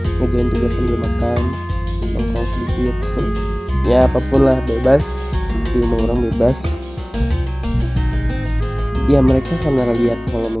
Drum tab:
HH |o-----o-o-------o-o---o-o--o-oo-|o-----o-o-------o-o-----o---ooo-|o-----o-o---o---o-o---o-o---o-o-|o-----o-o-------o-o---o-o---ooo-|
SH |x---x-x-x---x-x-x---x-x-x---x-x-|x---x-x-x---x-x-x---x-x-x---x-x-|x---x-x-x---x-x-----x-x-x---x-x-|x---x-x-x-----x-x---x-x-x---x-x-|
SD |----------------r---------------|----------------r---------------|----------------r---------------|----------------r---------------|
BD |o-----------o---o---o-----------|o---------------o---o-------o---|o-----------o---o---o-----------|o---------------o---o-------o---|